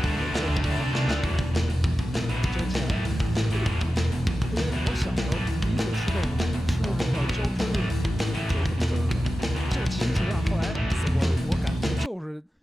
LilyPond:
<<
  \new Staff \with { instrumentName = "Distorted electric guitar" } { \time 4/4 \key a \dorian \tempo 4 = 198 <d a d'>2~ <d a d'>8 <d a d'>8 <d a d'>4 | r1 | r1 | r1 |
r1 | r1 | r1 | r1 |
r1 | r1 | }
  \new Staff \with { instrumentName = "Distorted electric guitar" } { \clef bass \time 4/4 \key a \dorian <d a d'>8 <d a d'>8 <d a d'>8 <d a d'>8 <d a d'>8 <d a d'>8 <d a d'>8 <d a d'>8 | <e, b, e>8 <e, b,>8 <e, b,>8 <e, b,>8 <e, b,>8 <e, b,>8 <e, b,>8 <e, b, e>8 | <b, fis b>8 <b, fis>8 <b, fis>8 <a, e a>8 <a, e>8 <a, e>8 <a, e>8 <a, e a>8 | <e, b, e>8 <e, b,>8 <e, b,>8 <e, b,>8 <e, b,>8 <e, b,>8 <e, b,>8 <e, b, e>8 |
<b, fis b>8 <b, fis>8 <b, fis>8 <a, e a>8 <a, e>8 <a, e>8 <a, e>8 <a, e a>8 | <e, b, e>8 <e, b,>8 <e, b,>8 <e, b,>8 <e, b,>8 <e, b,>8 <e, b,>8 <e, b, e>8 | <b, fis b>8 <b, fis>8 <b, fis>8 <a, e a>8 <a, e>8 <a, e>8 <a, e>8 <a, e a>8 | <e, b, e>8 <e, b,>8 <e, b,>8 <e, b,>8 <e, b,>8 <e, b,>8 <e, b,>8 <e, b, e>8 |
<b, fis b>8 <b, fis>8 <b, fis>8 <a, e a>8 <a, e>8 <a, e>8 <a, e>8 <a, e a>8 | <e, b, e>8 <e, b,>8 <e, b,>8 <e, b,>8 <e, b,>8 <e, b,>8 <e, b,>8 <e, b, e>8 | }
  \new Staff \with { instrumentName = "Picked electric bass" } { \clef bass \time 4/4 \key a \dorian d,4 d,8 d,8 d,8 c8 c8 d,8 | e,,8 e,,8 e,,8 e,,8 b,,4 ais,,4 | b,,4 b,,8 a,,8 d,8 a,,8 a,,8 a,,8 | e,,8 e,,8 e,,8 e,,8 b,,4 d,4 |
b,,4 b,,8 a,,8 d,8 a,,8 a,,8 a,,8 | e,,8 e,,8 e,,8 e,,8 b,,4 c,4 | b,,4 b,,8 a,,8 d,8 a,,8 a,,8 a,,8 | e,,8 e,,8 e,,8 e,,8 b,,4 d,4 |
b,,4 b,,8 a,,8 d,8 a,,8 a,,8 a,,8 | e,,8 e,,8 e,,8 e,,8 b,,4 d,4 | }
  \new DrumStaff \with { instrumentName = "Drums" } \drummode { \time 4/4 <hho bd>4 <hho sn>8. bd16 <hho bd>4 sn8 sn8 | <hho bd>8 <hho bd>8 <hho sn>8 hho8 <hho bd>8 <hho bd>8 <hho sn>8 hho8 | <hho bd>8 <hho bd>8 <hho sn>8 <hho bd>8 hho8 <hho bd>8 <hho sn>8 hho8 | <hho bd>8 <hho bd>8 <hho sn>8 hho8 <hho bd>8 <hho bd>8 <hho sn>8 hho8 |
<hho bd>8 <hho bd>8 <hho sn>8 <hho bd>8 hho8 <hho bd>8 <hho sn>8 hho8 | <hho bd>8 <hho bd>8 <hho sn>8 hho8 <hho bd>8 <hho bd>8 <hho sn>8 hho8 | <hho bd>8 <hho bd>8 <hho sn>8 <hho bd>8 hho8 bd8 <hho sn>8 hho8 | <hho bd>8 <hho bd>8 <hho sn>8 hho8 <hho bd>8 <hho bd>8 <hho sn>8 hho8 |
<hho bd>8 <hho bd>8 <hho sn>8 <hho bd>8 hho8 <hho bd>8 sn8 tomfh8 | <hho bd>8 <hho bd>8 <hho sn>8 hho8 <hho bd>8 <hho bd>8 <hho sn>8 hho8 | }
>>